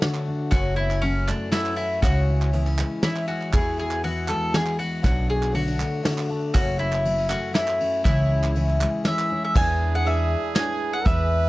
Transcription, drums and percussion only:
0.02 snare, ride
0.14 clap
0.52 kick, clap, ride
0.78 clap
0.91 clap
1.03 ride
1.29 clap
1.52 snare, ride
1.66 clap
1.77 ride
2.02 kick, clap, ride
2.42 clap
2.53 clap, ride
2.67 clap
2.79 clap
3.03 snare, ride
3.16 clap
3.29 clap
3.42 clap
3.53 kick, clap, ride
3.78 clap
3.91 clap
4.04 ride
4.28 clap
4.54 snare, ride
4.66 clap
4.79 ride
5.04 kick, clap, ride
5.30 clap
5.43 clap
5.55 ride
5.80 clap
6.05 snare, ride
6.18 clap
6.55 kick, clap, ride
6.80 clap
6.92 clap
7.05 ride
7.30 clap
7.55 snare, ride
7.68 clap
7.80 ride
8.05 kick, clap, ride
8.44 clap
8.55 ride
8.69 clap
8.81 clap
9.05 snare, ride
9.19 clap
9.55 kick, crash
10.06 closed hi-hat
10.56 snare, closed hi-hat
11.06 kick, closed hi-hat

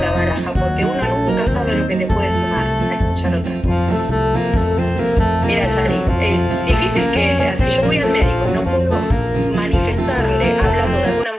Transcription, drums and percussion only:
0.15 snare
0.36 snare
0.45 snare
0.55 kick
0.80 snare
1.02 snare
1.26 snare
1.37 snare
1.47 kick
1.70 snare
1.90 snare
2.00 snare
2.10 kick
2.21 snare
2.33 snare
2.45 snare
2.55 snare
2.67 snare
2.79 snare
2.90 snare
3.00 kick
3.12 snare
3.23 snare
3.33 snare
3.43 snare
3.53 snare
3.64 kick
3.75 snare
3.87 snare
3.98 snare
4.08 snare
4.33 snare
4.43 snare
4.54 kick
4.64 snare
4.75 snare
4.96 snare
5.06 snare
5.17 kick
5.29 snare
5.41 snare
5.52 snare
5.63 snare
5.75 snare
5.87 snare
5.97 snare
6.07 kick
6.18 snare
6.49 snare
6.60 snare
6.70 kick
6.94 snare
7.04 snare
7.15 snare
7.27 snare
7.39 snare
7.49 snare
7.59 kick
7.71 snare
8.01 snare
8.22 kick
8.35 snare
8.46 snare
8.56 snare
8.67 snare
8.78 snare
8.90 snare
9.00 snare
9.10 kick
9.21 snare
9.33 snare
9.42 snare
9.54 snare
9.64 snare
9.73 kick
9.98 snare
10.08 snare
10.18 snare
10.30 snare
10.42 snare
10.53 snare
10.62 kick
10.74 snare
10.85 snare
11.05 snare
11.15 snare

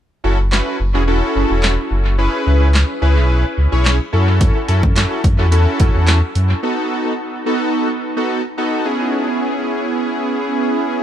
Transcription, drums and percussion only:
0.52 snare, clap
1.63 snare, clap
2.74 snare, clap
3.85 snare, clap
4.41 kick, closed hi-hat
4.68 closed hi-hat
4.83 kick
4.96 snare, clap, closed hi-hat
5.24 kick, closed hi-hat
5.52 closed hi-hat
5.80 kick, closed hi-hat
6.07 snare, clap, closed hi-hat
6.35 closed hi-hat

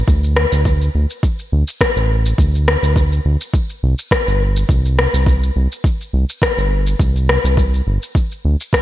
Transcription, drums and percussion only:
0.08 kick, shaker
0.24 shaker
0.36 cross-stick
0.52 shaker
0.65 kick, shaker
0.81 shaker
1.10 shaker
1.23 kick, shaker
1.39 shaker
1.68 shaker
1.81 kick, cross-stick, shaker
1.97 shaker
2.26 shaker
2.38 kick, shaker
2.55 shaker
2.68 cross-stick
2.84 shaker
2.96 kick, shaker
3.12 shaker
3.41 shaker
3.54 kick, shaker
3.70 shaker
3.99 shaker
4.11 kick, cross-stick, shaker
4.28 shaker
4.56 shaker
4.69 kick, shaker
4.85 shaker
4.99 cross-stick
5.14 shaker
5.26 kick, shaker
5.43 shaker
5.72 shaker
5.84 kick, shaker
6.01 shaker
6.29 shaker
6.42 kick, cross-stick, shaker
6.58 shaker
6.87 shaker
7.00 kick, shaker
7.16 shaker
7.29 cross-stick
7.45 shaker
7.57 kick, shaker
7.74 shaker
8.03 shaker
8.15 kick, shaker
8.32 shaker
8.61 shaker
8.73 kick, cross-stick, shaker

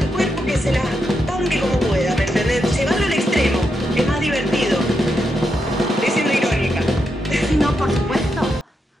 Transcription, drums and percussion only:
0.01 kick, ride
0.11 snare
0.19 snare, ride
0.29 ride
0.37 ride
0.47 snare
0.55 kick, ride
0.65 snare
0.74 kick, ride
0.83 snare
0.91 snare, ride
1.01 snare
1.09 snare, ride
1.19 kick
1.27 ride
1.46 ride
1.55 snare
1.63 snare, ride
1.74 kick
1.81 snare, ride
1.92 kick
2.01 ride
2.09 snare
2.18 kick, ride
2.35 snare, open hi-hat
2.46 kick
2.54 ride
2.64 snare, open hi-hat
2.72 kick
2.81 ride
2.91 snare, open hi-hat
2.99 kick
3.09 ride
3.18 snare, ride
3.26 snare, ride
3.36 snare, ride
3.45 snare, ride
3.54 snare, ride
3.62 kick, ride
3.72 snare
3.80 snare, ride
3.90 snare
3.99 snare, ride
4.08 kick
4.17 ride
4.35 ride
4.45 snare
4.53 snare, ride
4.62 snare, ride
4.71 snare, ride
4.80 snare, ride
4.89 snare, ride
4.99 snare, ride
5.07 snare, ride
5.17 snare, ride
5.25 snare, ride
5.35 snare
5.43 snare, open hi-hat
5.54 kick
5.62 ride
5.71 snare
5.80 snare, ride
5.89 snare, ride
5.97 snare, ride
6.08 snare, ride
6.16 snare, ride
6.25 snare, ride
6.33 snare, ride
6.43 snare, ride
6.51 kick, ride
6.62 snare
6.70 snare, ride
6.80 snare
6.88 snare, ride
6.97 kick
7.06 ride
7.25 ride
7.34 snare
7.42 snare, ride
7.52 kick
7.60 snare, ride
7.70 kick
7.78 ride
7.88 snare
7.96 kick, ride
8.14 snare, open hi-hat
8.24 kick
8.32 ride
8.42 snare, open hi-hat
8.51 kick

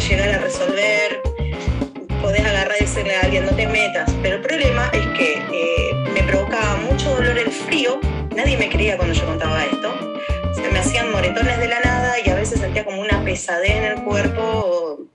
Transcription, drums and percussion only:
0.12 kick, closed hi-hat
0.27 snare
0.40 closed hi-hat
0.69 snare, closed hi-hat
0.97 closed hi-hat
1.25 kick, closed hi-hat
1.40 snare
1.54 open hi-hat
1.67 kick, snare
1.81 snare, closed hi-hat
2.10 closed hi-hat
2.38 kick, snare, crash
2.80 kick, snare
3.23 kick, snare
3.51 kick, snare
4.08 kick, snare, crash
4.64 kick, crash
4.79 snare
4.92 closed hi-hat
5.21 snare, closed hi-hat
5.49 closed hi-hat
5.77 kick, closed hi-hat
5.92 snare
6.06 open hi-hat
6.20 kick, snare
6.33 snare, closed hi-hat
6.62 closed hi-hat
6.90 kick, closed hi-hat
7.06 snare
7.19 closed hi-hat
7.33 snare
7.47 snare, closed hi-hat
7.75 closed hi-hat
8.03 kick, closed hi-hat
8.18 snare
8.32 open hi-hat
8.45 kick, snare
8.59 snare, closed hi-hat
8.74 kick, snare
8.88 closed hi-hat
9.02 kick
9.16 kick, closed hi-hat
9.31 snare
9.44 closed hi-hat
9.72 snare, closed hi-hat
10.01 closed hi-hat
10.29 kick, closed hi-hat
10.44 snare
10.58 open hi-hat
10.72 kick, snare
10.86 snare, closed hi-hat
11.14 closed hi-hat
11.42 kick, snare, crash
11.84 kick, snare
12.27 kick, snare
12.55 kick, snare
13.12 kick, snare, crash
13.68 kick, closed hi-hat
13.83 snare
13.97 closed hi-hat
14.11 snare
14.25 snare, closed hi-hat
14.53 closed hi-hat

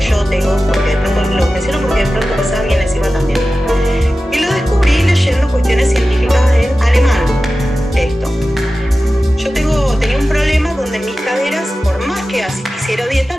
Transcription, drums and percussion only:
0.09 kick, closed hi-hat, cabasa
0.25 closed hi-hat
0.41 cabasa
0.58 closed hi-hat, cabasa
0.74 finger snap, closed hi-hat, cabasa
0.90 closed hi-hat
1.06 cabasa
1.24 cabasa
1.39 kick, closed hi-hat, cabasa
1.56 closed hi-hat
1.72 cabasa
1.89 cabasa
2.05 closed hi-hat, mid tom, cabasa
2.21 finger snap, closed hi-hat
2.38 mid tom, cabasa
2.55 cabasa
2.70 kick, closed hi-hat, cabasa
2.87 closed hi-hat
3.03 cabasa
3.20 closed hi-hat, mid tom, cabasa
3.35 finger snap, closed hi-hat, cabasa
3.52 closed hi-hat
3.68 cabasa
3.85 cabasa
4.01 kick, closed hi-hat, cabasa
4.17 closed hi-hat
4.33 cabasa
4.50 closed hi-hat, mid tom, cabasa
4.66 closed hi-hat, cabasa
4.83 finger snap, closed hi-hat
5.00 cabasa
5.16 cabasa
5.31 kick, closed hi-hat, cabasa
5.48 closed hi-hat
5.64 cabasa
5.81 closed hi-hat, cabasa
5.96 finger snap, closed hi-hat, cabasa
6.12 closed hi-hat
6.29 cabasa
6.47 cabasa
6.61 kick, closed hi-hat, cabasa
6.78 closed hi-hat
6.95 cabasa
7.11 cabasa
7.26 closed hi-hat, mid tom, cabasa
7.44 finger snap, closed hi-hat
7.60 mid tom, cabasa
7.76 cabasa
7.92 kick, closed hi-hat, cabasa
8.09 closed hi-hat
8.25 cabasa
8.41 closed hi-hat, mid tom, cabasa
8.57 finger snap, closed hi-hat, cabasa
8.74 closed hi-hat
8.91 cabasa
9.07 cabasa
9.22 kick, closed hi-hat, cabasa
9.39 closed hi-hat
9.55 cabasa
9.71 mid tom, cabasa
9.88 closed hi-hat, cabasa
10.04 finger snap, closed hi-hat
10.21 cabasa
10.38 cabasa
10.52 kick, closed hi-hat, cabasa
10.70 closed hi-hat
10.86 cabasa
11.02 closed hi-hat, cabasa
11.17 finger snap, closed hi-hat, cabasa
11.35 closed hi-hat
11.51 cabasa
11.68 cabasa
11.83 kick, closed hi-hat, cabasa
12.01 closed hi-hat
12.16 cabasa
12.34 cabasa
12.48 closed hi-hat, mid tom, cabasa
12.65 finger snap, closed hi-hat
12.81 mid tom, cabasa
12.98 cabasa
13.14 kick, closed hi-hat, cabasa
13.30 closed hi-hat

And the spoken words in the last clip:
yo tengo, porque de pronto lo menciono porque de pronto quizá a alguien le sirva también, que lo descubrí leyendo cuestiones científicas en alemán, esto. Yo tengo, tenía un problema donde mis caderas, por más que hiciera dieta,